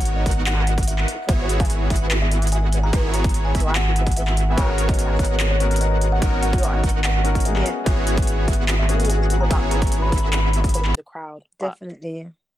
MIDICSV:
0, 0, Header, 1, 6, 480
1, 0, Start_track
1, 0, Tempo, 410959
1, 1504, Time_signature, 4, 2, 24, 8
1, 12795, End_track
2, 0, Start_track
2, 0, Title_t, "Kalimba"
2, 0, Program_c, 0, 108
2, 0, Note_on_c, 0, 78, 94
2, 150, Note_off_c, 0, 78, 0
2, 188, Note_on_c, 0, 75, 97
2, 508, Note_off_c, 0, 75, 0
2, 544, Note_on_c, 0, 78, 99
2, 977, Note_off_c, 0, 78, 0
2, 1022, Note_on_c, 0, 76, 94
2, 1456, Note_off_c, 0, 76, 0
2, 1503, Note_on_c, 0, 76, 103
2, 1830, Note_off_c, 0, 76, 0
2, 1868, Note_on_c, 0, 80, 95
2, 2188, Note_off_c, 0, 80, 0
2, 2225, Note_on_c, 0, 76, 96
2, 2551, Note_off_c, 0, 76, 0
2, 2591, Note_on_c, 0, 76, 100
2, 2910, Note_off_c, 0, 76, 0
2, 2948, Note_on_c, 0, 80, 95
2, 3272, Note_off_c, 0, 80, 0
2, 3310, Note_on_c, 0, 82, 97
2, 3629, Note_off_c, 0, 82, 0
2, 3666, Note_on_c, 0, 82, 93
2, 3991, Note_off_c, 0, 82, 0
2, 4027, Note_on_c, 0, 80, 94
2, 4348, Note_off_c, 0, 80, 0
2, 4384, Note_on_c, 0, 78, 98
2, 4817, Note_off_c, 0, 78, 0
2, 4868, Note_on_c, 0, 76, 94
2, 5299, Note_off_c, 0, 76, 0
2, 5347, Note_on_c, 0, 73, 103
2, 5672, Note_off_c, 0, 73, 0
2, 5710, Note_on_c, 0, 75, 94
2, 6029, Note_off_c, 0, 75, 0
2, 6068, Note_on_c, 0, 73, 93
2, 6392, Note_off_c, 0, 73, 0
2, 6433, Note_on_c, 0, 73, 97
2, 6751, Note_off_c, 0, 73, 0
2, 6789, Note_on_c, 0, 75, 95
2, 7113, Note_off_c, 0, 75, 0
2, 7150, Note_on_c, 0, 78, 97
2, 7469, Note_off_c, 0, 78, 0
2, 7504, Note_on_c, 0, 78, 96
2, 7830, Note_off_c, 0, 78, 0
2, 7869, Note_on_c, 0, 75, 93
2, 8189, Note_off_c, 0, 75, 0
2, 8227, Note_on_c, 0, 78, 100
2, 8658, Note_off_c, 0, 78, 0
2, 8704, Note_on_c, 0, 76, 95
2, 9137, Note_off_c, 0, 76, 0
2, 9182, Note_on_c, 0, 76, 104
2, 9509, Note_off_c, 0, 76, 0
2, 9549, Note_on_c, 0, 80, 97
2, 9869, Note_off_c, 0, 80, 0
2, 9902, Note_on_c, 0, 76, 93
2, 10229, Note_off_c, 0, 76, 0
2, 10269, Note_on_c, 0, 76, 99
2, 10589, Note_off_c, 0, 76, 0
2, 10621, Note_on_c, 0, 80, 95
2, 10949, Note_off_c, 0, 80, 0
2, 10985, Note_on_c, 0, 82, 97
2, 11307, Note_off_c, 0, 82, 0
2, 11342, Note_on_c, 0, 82, 92
2, 11669, Note_off_c, 0, 82, 0
2, 11705, Note_on_c, 0, 83, 96
2, 12027, Note_off_c, 0, 83, 0
2, 12062, Note_on_c, 0, 83, 98
2, 12496, Note_off_c, 0, 83, 0
2, 12543, Note_on_c, 0, 83, 94
2, 12795, Note_off_c, 0, 83, 0
2, 12795, End_track
3, 0, Start_track
3, 0, Title_t, "Supersaw synth"
3, 0, Program_c, 1, 81
3, 0, Note_on_c, 1, 59, 97
3, 0, Note_on_c, 1, 63, 89
3, 0, Note_on_c, 1, 66, 91
3, 0, Note_on_c, 1, 70, 91
3, 0, Note_on_c, 1, 73, 109
3, 275, Note_off_c, 1, 63, 0
3, 275, Note_off_c, 1, 70, 0
3, 275, Note_off_c, 1, 73, 0
3, 276, Note_off_c, 1, 59, 0
3, 276, Note_off_c, 1, 66, 0
3, 303, Note_on_c, 1, 59, 93
3, 303, Note_on_c, 1, 63, 89
3, 303, Note_on_c, 1, 66, 89
3, 303, Note_on_c, 1, 70, 90
3, 303, Note_on_c, 1, 78, 106
3, 1250, Note_off_c, 1, 59, 0
3, 1250, Note_off_c, 1, 63, 0
3, 1250, Note_off_c, 1, 66, 0
3, 1250, Note_off_c, 1, 70, 0
3, 1250, Note_off_c, 1, 78, 0
3, 1504, Note_on_c, 1, 68, 90
3, 1504, Note_on_c, 1, 73, 109
3, 1505, Note_on_c, 1, 59, 98
3, 1505, Note_on_c, 1, 64, 90
3, 1505, Note_on_c, 1, 66, 90
3, 2196, Note_off_c, 1, 68, 0
3, 2197, Note_off_c, 1, 59, 0
3, 2197, Note_off_c, 1, 64, 0
3, 2197, Note_off_c, 1, 66, 0
3, 2197, Note_off_c, 1, 73, 0
3, 2223, Note_on_c, 1, 59, 95
3, 2223, Note_on_c, 1, 66, 87
3, 2223, Note_on_c, 1, 68, 89
3, 2224, Note_on_c, 1, 64, 89
3, 2224, Note_on_c, 1, 78, 107
3, 3396, Note_off_c, 1, 59, 0
3, 3396, Note_off_c, 1, 64, 0
3, 3396, Note_off_c, 1, 66, 0
3, 3396, Note_off_c, 1, 68, 0
3, 3396, Note_off_c, 1, 78, 0
3, 3423, Note_on_c, 1, 59, 97
3, 3423, Note_on_c, 1, 64, 90
3, 3423, Note_on_c, 1, 73, 105
3, 3424, Note_on_c, 1, 66, 88
3, 3424, Note_on_c, 1, 68, 89
3, 4116, Note_off_c, 1, 59, 0
3, 4116, Note_off_c, 1, 64, 0
3, 4116, Note_off_c, 1, 66, 0
3, 4116, Note_off_c, 1, 68, 0
3, 4116, Note_off_c, 1, 73, 0
3, 4143, Note_on_c, 1, 66, 87
3, 4144, Note_on_c, 1, 59, 99
3, 4144, Note_on_c, 1, 64, 86
3, 4144, Note_on_c, 1, 68, 89
3, 4144, Note_on_c, 1, 76, 109
3, 5316, Note_off_c, 1, 64, 0
3, 5316, Note_off_c, 1, 66, 0
3, 5316, Note_off_c, 1, 76, 0
3, 5317, Note_off_c, 1, 59, 0
3, 5317, Note_off_c, 1, 68, 0
3, 5345, Note_on_c, 1, 59, 97
3, 5345, Note_on_c, 1, 66, 88
3, 5345, Note_on_c, 1, 68, 89
3, 5345, Note_on_c, 1, 70, 91
3, 5345, Note_on_c, 1, 73, 106
3, 6037, Note_off_c, 1, 59, 0
3, 6037, Note_off_c, 1, 66, 0
3, 6037, Note_off_c, 1, 68, 0
3, 6037, Note_off_c, 1, 70, 0
3, 6037, Note_off_c, 1, 73, 0
3, 6064, Note_on_c, 1, 59, 97
3, 6064, Note_on_c, 1, 68, 89
3, 6065, Note_on_c, 1, 70, 88
3, 6065, Note_on_c, 1, 78, 105
3, 6066, Note_on_c, 1, 66, 86
3, 7237, Note_off_c, 1, 59, 0
3, 7237, Note_off_c, 1, 66, 0
3, 7237, Note_off_c, 1, 68, 0
3, 7237, Note_off_c, 1, 70, 0
3, 7237, Note_off_c, 1, 78, 0
3, 7263, Note_on_c, 1, 66, 89
3, 7264, Note_on_c, 1, 59, 97
3, 7264, Note_on_c, 1, 63, 91
3, 7264, Note_on_c, 1, 70, 91
3, 7264, Note_on_c, 1, 73, 110
3, 7956, Note_off_c, 1, 59, 0
3, 7956, Note_off_c, 1, 66, 0
3, 7956, Note_off_c, 1, 73, 0
3, 7957, Note_off_c, 1, 63, 0
3, 7957, Note_off_c, 1, 70, 0
3, 7984, Note_on_c, 1, 59, 98
3, 7984, Note_on_c, 1, 63, 88
3, 7984, Note_on_c, 1, 66, 91
3, 7984, Note_on_c, 1, 70, 90
3, 7984, Note_on_c, 1, 78, 106
3, 8930, Note_off_c, 1, 59, 0
3, 8930, Note_off_c, 1, 63, 0
3, 8930, Note_off_c, 1, 66, 0
3, 8930, Note_off_c, 1, 70, 0
3, 8930, Note_off_c, 1, 78, 0
3, 9186, Note_on_c, 1, 59, 96
3, 9186, Note_on_c, 1, 64, 90
3, 9186, Note_on_c, 1, 66, 92
3, 9186, Note_on_c, 1, 68, 93
3, 9186, Note_on_c, 1, 73, 109
3, 9877, Note_off_c, 1, 64, 0
3, 9877, Note_off_c, 1, 68, 0
3, 9877, Note_off_c, 1, 73, 0
3, 9878, Note_off_c, 1, 59, 0
3, 9878, Note_off_c, 1, 66, 0
3, 9905, Note_on_c, 1, 59, 97
3, 9905, Note_on_c, 1, 64, 90
3, 9905, Note_on_c, 1, 66, 90
3, 9905, Note_on_c, 1, 68, 88
3, 9905, Note_on_c, 1, 78, 105
3, 11077, Note_off_c, 1, 59, 0
3, 11077, Note_off_c, 1, 64, 0
3, 11077, Note_off_c, 1, 66, 0
3, 11077, Note_off_c, 1, 68, 0
3, 11077, Note_off_c, 1, 78, 0
3, 11105, Note_on_c, 1, 59, 98
3, 11105, Note_on_c, 1, 64, 91
3, 11105, Note_on_c, 1, 66, 92
3, 11105, Note_on_c, 1, 68, 90
3, 11105, Note_on_c, 1, 73, 107
3, 11797, Note_off_c, 1, 59, 0
3, 11797, Note_off_c, 1, 64, 0
3, 11797, Note_off_c, 1, 66, 0
3, 11797, Note_off_c, 1, 68, 0
3, 11797, Note_off_c, 1, 73, 0
3, 11825, Note_on_c, 1, 59, 99
3, 11825, Note_on_c, 1, 66, 90
3, 11825, Note_on_c, 1, 76, 106
3, 11826, Note_on_c, 1, 64, 89
3, 11826, Note_on_c, 1, 68, 91
3, 12761, Note_off_c, 1, 59, 0
3, 12761, Note_off_c, 1, 76, 0
3, 12762, Note_off_c, 1, 64, 0
3, 12762, Note_off_c, 1, 66, 0
3, 12762, Note_off_c, 1, 68, 0
3, 12795, End_track
4, 0, Start_track
4, 0, Title_t, "Grand piano"
4, 0, Program_c, 2, 0
4, 5323, Note_on_c, 2, 59, 94
4, 5338, Note_on_c, 2, 61, 88
4, 5354, Note_on_c, 2, 66, 88
4, 5369, Note_on_c, 2, 70, 106
4, 5561, Control_c, 2, 64, 127
4, 6506, Note_off_c, 2, 59, 0
4, 6513, Note_off_c, 2, 61, 0
4, 6521, Note_off_c, 2, 66, 0
4, 6529, Note_off_c, 2, 70, 0
4, 6533, Note_on_c, 2, 59, 98
4, 6540, Note_on_c, 2, 61, 88
4, 6548, Note_on_c, 2, 66, 91
4, 6557, Note_on_c, 2, 70, 106
4, 6751, Note_off_c, 2, 59, 0
4, 6755, Note_off_c, 2, 61, 0
4, 6759, Note_off_c, 2, 66, 0
4, 6763, Note_off_c, 2, 70, 0
4, 6771, Note_on_c, 2, 59, 79
4, 6779, Note_on_c, 2, 61, 72
4, 6788, Note_on_c, 2, 66, 71
4, 6795, Note_on_c, 2, 70, 87
4, 7222, Note_off_c, 2, 61, 0
4, 7230, Note_off_c, 2, 59, 0
4, 7238, Note_off_c, 2, 66, 0
4, 7239, Note_on_c, 2, 61, 94
4, 7242, Note_off_c, 2, 70, 0
4, 7255, Note_on_c, 2, 63, 88
4, 7269, Note_on_c, 2, 66, 87
4, 7280, Control_c, 2, 64, 0
4, 7286, Note_on_c, 2, 70, 105
4, 7453, Control_c, 2, 64, 127
4, 8424, Note_off_c, 2, 61, 0
4, 8432, Note_off_c, 2, 63, 0
4, 8439, Note_off_c, 2, 66, 0
4, 8447, Note_off_c, 2, 70, 0
4, 8452, Note_on_c, 2, 61, 98
4, 8460, Note_on_c, 2, 63, 90
4, 8468, Note_on_c, 2, 66, 88
4, 8475, Note_on_c, 2, 70, 107
4, 8670, Note_off_c, 2, 61, 0
4, 8674, Note_off_c, 2, 63, 0
4, 8678, Note_off_c, 2, 66, 0
4, 8682, Note_off_c, 2, 70, 0
4, 8691, Note_on_c, 2, 59, 78
4, 8700, Note_on_c, 2, 61, 74
4, 8707, Note_on_c, 2, 66, 74
4, 8715, Note_on_c, 2, 68, 87
4, 8960, Control_c, 2, 64, 0
4, 9142, Note_off_c, 2, 59, 0
4, 9154, Note_off_c, 2, 61, 0
4, 9158, Note_off_c, 2, 66, 0
4, 9159, Note_on_c, 2, 59, 96
4, 9162, Note_off_c, 2, 68, 0
4, 9172, Control_c, 2, 64, 127
4, 9175, Note_on_c, 2, 61, 89
4, 9190, Note_on_c, 2, 66, 87
4, 9206, Note_on_c, 2, 68, 107
4, 10344, Note_off_c, 2, 59, 0
4, 10352, Note_off_c, 2, 61, 0
4, 10359, Note_off_c, 2, 66, 0
4, 10367, Note_off_c, 2, 68, 0
4, 10371, Note_on_c, 2, 59, 96
4, 10379, Note_on_c, 2, 61, 90
4, 10386, Note_on_c, 2, 66, 90
4, 10394, Note_on_c, 2, 68, 110
4, 10590, Note_off_c, 2, 59, 0
4, 10594, Note_off_c, 2, 61, 0
4, 10597, Note_off_c, 2, 66, 0
4, 10601, Note_off_c, 2, 68, 0
4, 10609, Note_on_c, 2, 59, 79
4, 10617, Note_on_c, 2, 61, 74
4, 10626, Note_on_c, 2, 66, 71
4, 10633, Note_on_c, 2, 68, 87
4, 11062, Note_off_c, 2, 59, 0
4, 11073, Note_off_c, 2, 61, 0
4, 11077, Note_off_c, 2, 66, 0
4, 11079, Note_on_c, 2, 59, 96
4, 11081, Note_off_c, 2, 68, 0
4, 11095, Note_on_c, 2, 61, 89
4, 11111, Note_on_c, 2, 64, 88
4, 11119, Control_c, 2, 64, 0
4, 11126, Note_on_c, 2, 68, 110
4, 11307, Control_c, 2, 64, 127
4, 12264, Note_off_c, 2, 59, 0
4, 12272, Note_off_c, 2, 61, 0
4, 12280, Note_off_c, 2, 64, 0
4, 12288, Note_off_c, 2, 68, 0
4, 12795, End_track
5, 0, Start_track
5, 0, Title_t, "Sub bass"
5, 0, Program_c, 3, 38
5, 0, Note_on_c, 3, 32, 95
5, 281, Note_off_c, 3, 32, 0
5, 302, Note_on_c, 3, 32, 100
5, 1226, Note_off_c, 3, 32, 0
5, 1503, Note_on_c, 3, 32, 97
5, 2200, Note_off_c, 3, 32, 0
5, 2223, Note_on_c, 3, 32, 96
5, 3400, Note_off_c, 3, 32, 0
5, 3423, Note_on_c, 3, 32, 98
5, 4120, Note_off_c, 3, 32, 0
5, 4143, Note_on_c, 3, 32, 97
5, 5320, Note_off_c, 3, 32, 0
5, 5343, Note_on_c, 3, 32, 98
5, 6041, Note_off_c, 3, 32, 0
5, 6064, Note_on_c, 3, 32, 97
5, 7241, Note_off_c, 3, 32, 0
5, 7263, Note_on_c, 3, 32, 98
5, 7961, Note_off_c, 3, 32, 0
5, 7983, Note_on_c, 3, 32, 97
5, 8907, Note_off_c, 3, 32, 0
5, 9182, Note_on_c, 3, 32, 97
5, 9880, Note_off_c, 3, 32, 0
5, 9903, Note_on_c, 3, 32, 99
5, 11080, Note_off_c, 3, 32, 0
5, 11103, Note_on_c, 3, 32, 100
5, 11800, Note_off_c, 3, 32, 0
5, 11823, Note_on_c, 3, 32, 101
5, 12795, Note_off_c, 3, 32, 0
5, 12795, End_track
6, 0, Start_track
6, 0, Title_t, "Drums"
6, 7, Note_on_c, 9, 42, 65
6, 63, Note_off_c, 9, 42, 0
6, 63, Note_on_c, 9, 42, 82
6, 180, Note_off_c, 9, 42, 0
6, 303, Note_on_c, 9, 36, 64
6, 304, Note_on_c, 9, 42, 50
6, 366, Note_off_c, 9, 42, 0
6, 366, Note_on_c, 9, 42, 66
6, 420, Note_off_c, 9, 36, 0
6, 483, Note_off_c, 9, 42, 0
6, 544, Note_on_c, 9, 39, 125
6, 544, Note_on_c, 9, 42, 80
6, 660, Note_off_c, 9, 39, 0
6, 660, Note_off_c, 9, 42, 0
6, 784, Note_on_c, 9, 42, 68
6, 901, Note_off_c, 9, 42, 0
6, 908, Note_on_c, 9, 36, 67
6, 908, Note_on_c, 9, 42, 51
6, 967, Note_off_c, 9, 42, 0
6, 967, Note_on_c, 9, 42, 68
6, 1023, Note_off_c, 9, 42, 0
6, 1023, Note_on_c, 9, 42, 82
6, 1024, Note_off_c, 9, 36, 0
6, 1140, Note_off_c, 9, 42, 0
6, 1148, Note_on_c, 9, 39, 40
6, 1264, Note_on_c, 9, 42, 69
6, 1265, Note_off_c, 9, 39, 0
6, 1380, Note_off_c, 9, 42, 0
6, 1503, Note_on_c, 9, 36, 127
6, 1503, Note_on_c, 9, 42, 77
6, 1619, Note_off_c, 9, 36, 0
6, 1620, Note_off_c, 9, 42, 0
6, 1745, Note_on_c, 9, 42, 65
6, 1861, Note_off_c, 9, 42, 0
6, 1867, Note_on_c, 9, 36, 116
6, 1869, Note_on_c, 9, 42, 48
6, 1926, Note_off_c, 9, 42, 0
6, 1926, Note_on_c, 9, 42, 63
6, 1983, Note_off_c, 9, 42, 0
6, 1983, Note_on_c, 9, 42, 80
6, 1984, Note_off_c, 9, 36, 0
6, 2100, Note_off_c, 9, 42, 0
6, 2223, Note_on_c, 9, 36, 64
6, 2224, Note_on_c, 9, 42, 49
6, 2285, Note_off_c, 9, 42, 0
6, 2285, Note_on_c, 9, 42, 65
6, 2340, Note_off_c, 9, 36, 0
6, 2402, Note_off_c, 9, 42, 0
6, 2463, Note_on_c, 9, 39, 127
6, 2463, Note_on_c, 9, 42, 77
6, 2580, Note_off_c, 9, 39, 0
6, 2580, Note_off_c, 9, 42, 0
6, 2704, Note_on_c, 9, 42, 67
6, 2821, Note_off_c, 9, 42, 0
6, 2828, Note_on_c, 9, 42, 49
6, 2885, Note_off_c, 9, 42, 0
6, 2885, Note_on_c, 9, 42, 64
6, 2943, Note_off_c, 9, 42, 0
6, 2943, Note_on_c, 9, 42, 79
6, 3060, Note_off_c, 9, 42, 0
6, 3183, Note_on_c, 9, 42, 64
6, 3300, Note_off_c, 9, 42, 0
6, 3423, Note_on_c, 9, 36, 123
6, 3423, Note_on_c, 9, 42, 76
6, 3540, Note_off_c, 9, 36, 0
6, 3540, Note_off_c, 9, 42, 0
6, 3664, Note_on_c, 9, 42, 65
6, 3780, Note_off_c, 9, 42, 0
6, 3788, Note_on_c, 9, 36, 112
6, 3788, Note_on_c, 9, 42, 48
6, 3846, Note_off_c, 9, 42, 0
6, 3846, Note_on_c, 9, 42, 60
6, 3904, Note_off_c, 9, 42, 0
6, 3904, Note_on_c, 9, 42, 76
6, 3905, Note_off_c, 9, 36, 0
6, 4021, Note_off_c, 9, 42, 0
6, 4144, Note_on_c, 9, 36, 65
6, 4144, Note_on_c, 9, 42, 48
6, 4207, Note_off_c, 9, 42, 0
6, 4207, Note_on_c, 9, 42, 65
6, 4260, Note_off_c, 9, 36, 0
6, 4324, Note_off_c, 9, 42, 0
6, 4384, Note_on_c, 9, 39, 126
6, 4384, Note_on_c, 9, 42, 77
6, 4501, Note_off_c, 9, 39, 0
6, 4501, Note_off_c, 9, 42, 0
6, 4625, Note_on_c, 9, 42, 66
6, 4742, Note_off_c, 9, 42, 0
6, 4748, Note_on_c, 9, 36, 65
6, 4750, Note_on_c, 9, 42, 48
6, 4807, Note_off_c, 9, 42, 0
6, 4807, Note_on_c, 9, 42, 64
6, 4865, Note_off_c, 9, 36, 0
6, 4865, Note_off_c, 9, 42, 0
6, 4865, Note_on_c, 9, 42, 79
6, 4982, Note_off_c, 9, 42, 0
6, 4990, Note_on_c, 9, 39, 40
6, 5106, Note_on_c, 9, 42, 63
6, 5107, Note_off_c, 9, 39, 0
6, 5223, Note_off_c, 9, 42, 0
6, 5344, Note_on_c, 9, 36, 120
6, 5346, Note_on_c, 9, 42, 75
6, 5461, Note_off_c, 9, 36, 0
6, 5463, Note_off_c, 9, 42, 0
6, 5585, Note_on_c, 9, 42, 66
6, 5702, Note_off_c, 9, 42, 0
6, 5708, Note_on_c, 9, 36, 111
6, 5710, Note_on_c, 9, 42, 48
6, 5767, Note_off_c, 9, 42, 0
6, 5767, Note_on_c, 9, 42, 62
6, 5825, Note_off_c, 9, 36, 0
6, 5825, Note_off_c, 9, 42, 0
6, 5825, Note_on_c, 9, 42, 78
6, 5942, Note_off_c, 9, 42, 0
6, 6064, Note_on_c, 9, 36, 62
6, 6066, Note_on_c, 9, 42, 49
6, 6127, Note_off_c, 9, 42, 0
6, 6127, Note_on_c, 9, 42, 65
6, 6181, Note_off_c, 9, 36, 0
6, 6244, Note_off_c, 9, 42, 0
6, 6304, Note_on_c, 9, 39, 118
6, 6304, Note_on_c, 9, 42, 77
6, 6421, Note_off_c, 9, 39, 0
6, 6421, Note_off_c, 9, 42, 0
6, 6545, Note_on_c, 9, 42, 65
6, 6662, Note_off_c, 9, 42, 0
6, 6670, Note_on_c, 9, 42, 49
6, 6729, Note_off_c, 9, 42, 0
6, 6729, Note_on_c, 9, 42, 63
6, 6785, Note_off_c, 9, 42, 0
6, 6785, Note_on_c, 9, 42, 79
6, 6902, Note_off_c, 9, 42, 0
6, 7025, Note_on_c, 9, 42, 64
6, 7142, Note_off_c, 9, 42, 0
6, 7264, Note_on_c, 9, 36, 116
6, 7264, Note_on_c, 9, 42, 78
6, 7380, Note_off_c, 9, 36, 0
6, 7381, Note_off_c, 9, 42, 0
6, 7505, Note_on_c, 9, 42, 67
6, 7622, Note_off_c, 9, 42, 0
6, 7628, Note_on_c, 9, 36, 106
6, 7629, Note_on_c, 9, 42, 49
6, 7688, Note_off_c, 9, 42, 0
6, 7688, Note_on_c, 9, 42, 63
6, 7745, Note_off_c, 9, 36, 0
6, 7745, Note_off_c, 9, 42, 0
6, 7745, Note_on_c, 9, 42, 80
6, 7861, Note_off_c, 9, 42, 0
6, 7984, Note_on_c, 9, 36, 61
6, 7985, Note_on_c, 9, 42, 51
6, 8047, Note_off_c, 9, 42, 0
6, 8047, Note_on_c, 9, 42, 66
6, 8101, Note_off_c, 9, 36, 0
6, 8164, Note_off_c, 9, 42, 0
6, 8224, Note_on_c, 9, 39, 115
6, 8224, Note_on_c, 9, 42, 78
6, 8341, Note_off_c, 9, 39, 0
6, 8341, Note_off_c, 9, 42, 0
6, 8464, Note_on_c, 9, 42, 68
6, 8581, Note_off_c, 9, 42, 0
6, 8588, Note_on_c, 9, 36, 59
6, 8589, Note_on_c, 9, 42, 49
6, 8646, Note_off_c, 9, 42, 0
6, 8646, Note_on_c, 9, 42, 64
6, 8705, Note_off_c, 9, 36, 0
6, 8705, Note_off_c, 9, 42, 0
6, 8705, Note_on_c, 9, 42, 80
6, 8822, Note_off_c, 9, 42, 0
6, 8829, Note_on_c, 9, 39, 37
6, 8944, Note_on_c, 9, 42, 65
6, 8946, Note_off_c, 9, 39, 0
6, 9061, Note_off_c, 9, 42, 0
6, 9183, Note_on_c, 9, 36, 117
6, 9184, Note_on_c, 9, 42, 83
6, 9300, Note_off_c, 9, 36, 0
6, 9301, Note_off_c, 9, 42, 0
6, 9424, Note_on_c, 9, 42, 71
6, 9541, Note_off_c, 9, 42, 0
6, 9548, Note_on_c, 9, 36, 108
6, 9549, Note_on_c, 9, 42, 51
6, 9606, Note_off_c, 9, 42, 0
6, 9606, Note_on_c, 9, 42, 67
6, 9663, Note_off_c, 9, 42, 0
6, 9663, Note_on_c, 9, 42, 81
6, 9664, Note_off_c, 9, 36, 0
6, 9780, Note_off_c, 9, 42, 0
6, 9903, Note_on_c, 9, 36, 59
6, 9903, Note_on_c, 9, 42, 53
6, 9965, Note_off_c, 9, 42, 0
6, 9965, Note_on_c, 9, 42, 68
6, 10019, Note_off_c, 9, 36, 0
6, 10082, Note_off_c, 9, 42, 0
6, 10144, Note_on_c, 9, 39, 115
6, 10144, Note_on_c, 9, 42, 83
6, 10260, Note_off_c, 9, 39, 0
6, 10260, Note_off_c, 9, 42, 0
6, 10383, Note_on_c, 9, 42, 71
6, 10500, Note_off_c, 9, 42, 0
6, 10508, Note_on_c, 9, 42, 53
6, 10567, Note_off_c, 9, 42, 0
6, 10567, Note_on_c, 9, 42, 68
6, 10624, Note_off_c, 9, 42, 0
6, 10624, Note_on_c, 9, 42, 83
6, 10741, Note_off_c, 9, 42, 0
6, 10864, Note_on_c, 9, 42, 68
6, 10981, Note_off_c, 9, 42, 0
6, 11103, Note_on_c, 9, 36, 116
6, 11104, Note_on_c, 9, 42, 82
6, 11220, Note_off_c, 9, 36, 0
6, 11221, Note_off_c, 9, 42, 0
6, 11345, Note_on_c, 9, 42, 71
6, 11461, Note_off_c, 9, 42, 0
6, 11467, Note_on_c, 9, 36, 108
6, 11469, Note_on_c, 9, 42, 50
6, 11527, Note_off_c, 9, 42, 0
6, 11527, Note_on_c, 9, 42, 68
6, 11584, Note_off_c, 9, 36, 0
6, 11584, Note_off_c, 9, 42, 0
6, 11584, Note_on_c, 9, 42, 86
6, 11701, Note_off_c, 9, 42, 0
6, 11823, Note_on_c, 9, 36, 62
6, 11825, Note_on_c, 9, 42, 52
6, 11886, Note_off_c, 9, 42, 0
6, 11886, Note_on_c, 9, 42, 68
6, 11940, Note_off_c, 9, 36, 0
6, 12003, Note_off_c, 9, 42, 0
6, 12064, Note_on_c, 9, 39, 118
6, 12064, Note_on_c, 9, 42, 85
6, 12181, Note_off_c, 9, 39, 0
6, 12181, Note_off_c, 9, 42, 0
6, 12304, Note_on_c, 9, 42, 72
6, 12421, Note_off_c, 9, 42, 0
6, 12428, Note_on_c, 9, 36, 62
6, 12430, Note_on_c, 9, 42, 52
6, 12487, Note_off_c, 9, 42, 0
6, 12487, Note_on_c, 9, 42, 72
6, 12545, Note_off_c, 9, 36, 0
6, 12545, Note_off_c, 9, 42, 0
6, 12545, Note_on_c, 9, 42, 84
6, 12661, Note_off_c, 9, 42, 0
6, 12669, Note_on_c, 9, 39, 37
6, 12785, Note_off_c, 9, 39, 0
6, 12795, End_track
0, 0, End_of_file